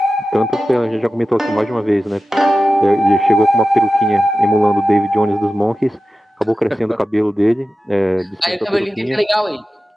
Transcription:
Already playing: shamisen C4, shakuhachi G5
0.53 shamisen D4
1.40 shamisen D4
2.32 shamisen G3, shakuhachi G5
2.37 shamisen D4 G4

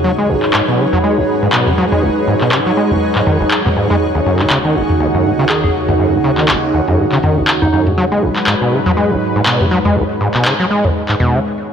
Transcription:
Already playing: ambient pad D#4 G#4 C#5 F#5
0.04 analog synth pad G#2 F#3 B4, acid bass F#3
0.18 acid bass G#3
0.29 acid bass G#1
0.42 clap
0.53 acid bass G#2, clap
0.68 acid bass B2
0.79 acid bass C#3
0.93 acid bass F#3, mid tom
1.04 acid bass G#3
1.18 acid bass G#1
1.42 acid bass G#2
1.52 acid bass B2, clap
1.67 acid bass C#3, mid tom
1.78 acid bass F#3
1.92 acid bass G#3, mid tom
2.03 acid bass G#1
2.27 acid bass G#2
2.41 acid bass B2, clap
2.52 acid bass C#3, clap
2.66 acid bass F#3
2.77 acid bass G#3
2.91 acid bass G#1, mid tom
3.15 acid bass G#2, clap
3.26 acid bass D#3, mid tom
3.41 acid bass G#1
3.51 clap
3.65 acid bass B2, mid tom
3.76 acid bass G#2
3.90 acid bass G#3, mid tom
4.01 analog synth pad D#2 C#3 F#4
4.15 acid bass D#2
4.26 acid bass F#2
4.39 acid bass G#2, clap
4.50 acid bass C#3, clap
4.65 acid bass D#3
4.75 acid bass D#1
4.89 mid tom
5.00 acid bass D#2
5.14 acid bass F#2
5.25 acid bass G#2
5.39 acid bass C#3
5.49 acid bass D#3, soft synth lead G#4, clap
5.64 acid bass D#1, soft synth lead G#4, mid tom
5.88 acid bass D#2, mid tom
5.99 acid bass F#2
6.13 acid bass G#2
6.24 acid bass C#3
6.38 acid bass D#3, clap
6.48 acid bass D#1, clap
6.74 acid bass D#2
6.88 acid bass F#2, mid tom
6.98 acid bass G#2
7.12 acid bass C#3, clap
7.23 acid bass D#3, mid tom
7.37 acid bass D#1
7.47 clap
7.62 acid bass D#2, soft synth lead D#4, mid tom
7.73 acid bass F#2, soft synth lead D#4
7.87 acid bass G#2, mid tom
7.98 analog synth pad G#2 F#3 B4, acid bass F#3
8.12 acid bass G#3
8.22 acid bass G#1
8.36 clap
8.47 acid bass G#2, clap
8.61 acid bass B2
8.72 acid bass C#3
8.86 acid bass F#3, mid tom
8.97 acid bass G#3
9.11 acid bass G#1
9.36 acid bass G#2
9.46 acid bass B2, clap
9.60 acid bass C#3, mid tom
9.71 acid bass F#3
9.85 acid bass G#3, mid tom
9.96 acid bass G#1, analog synth pad G#3
10.21 acid bass G#2
10.34 acid bass B2, clap
10.45 acid bass C#3, clap
10.60 acid bass F#3
10.70 acid bass G#3
10.84 acid bass G#1, mid tom
11.09 acid bass G#2, clap
11.20 acid bass B2, mid tom
11.34 acid bass C#3

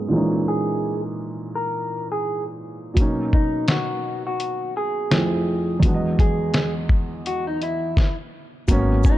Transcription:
Already playing: felt piano G#2 F#3 A#3 B3 C#4 D#4
0.08 felt piano A#2 E3 G#3
0.13 felt piano A#3 C#4 D#4
0.48 clean electric guitar G#4
1.55 clean electric guitar A#4
2.12 clean electric guitar G#4
2.94 felt piano B2 F#3 A#3, kick, closed hi-hat
3.00 felt piano C#4 D#4
3.33 clean electric guitar D#4, kick
3.68 clean electric guitar F#4, snare, closed hi-hat
4.27 clean electric guitar F#4
4.40 closed hi-hat
4.77 clean electric guitar G#4
5.11 felt piano F2 F3 A3 C4 E4, snare, closed hi-hat
5.80 felt piano E2 F#3, kick, closed hi-hat
5.84 felt piano G#3 B3 D4
5.94 felt piano D#5
6.19 clean electric guitar G#4, kick, closed hi-hat
6.54 snare, closed hi-hat
6.89 kick
7.26 clean electric guitar F#4, closed hi-hat
7.47 clean electric guitar D#4
7.62 clean electric guitar E4, closed hi-hat
7.97 kick, snare
8.68 upright bass G#1, felt piano F#3 A#3 B3 C#4, kick, closed hi-hat, shaker
9.03 kick, shaker
9.05 clean electric guitar D#4, shaker

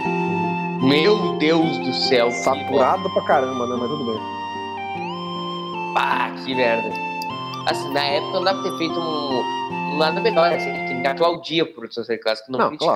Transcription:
Already playing: nylon-string guitar C4 E4
0.01 nylon-string guitar F3, tin whistle A5
0.05 nylon-string guitar G4
0.44 nylon-string guitar F4
0.79 nylon-string guitar G4, tin whistle C6
1.22 nylon-string guitar F4
1.61 nylon-string guitar C4, tin whistle G5
1.82 tin whistle G5 A5
2.01 tin whistle G5
2.05 nylon-string guitar G4
2.11 tin whistle F5
2.47 nylon-string guitar G2
2.52 tin whistle G5
2.73 tin whistle A#5
2.89 nylon-string guitar D4
2.94 tin whistle C6
3.32 nylon-string guitar G4
3.36 tin whistle D6
3.74 nylon-string guitar A#3, tin whistle C6
4.15 nylon-string guitar D4, tin whistle A#5
4.55 nylon-string guitar G4
4.78 tin whistle G5
4.95 nylon-string guitar F3, tin whistle C6
5.35 nylon-string guitar D4
5.73 nylon-string guitar A4, tin whistle A5
6.12 nylon-string guitar C4
6.51 nylon-string guitar D4, tin whistle A5
6.90 nylon-string guitar A4, tin whistle A5
7.30 nylon-string guitar C3, tin whistle C6
7.53 tin whistle D6
7.61 tin whistle C6
7.71 nylon-string guitar F4, tin whistle A#5
7.82 tin whistle C6
7.92 tin whistle A#5
8.10 nylon-string guitar G4, tin whistle C6
8.42 tin whistle E6
8.50 nylon-string guitar C4, tin whistle D6
8.83 tin whistle D6
8.89 nylon-string guitar F4, tin whistle C6
9.30 nylon-string guitar G4, tin whistle A#5
9.70 nylon-string guitar F3, tin whistle A5
10.12 nylon-string guitar F4
10.33 tin whistle G5
10.53 nylon-string guitar A4, tin whistle F5
10.97 nylon-string guitar C4

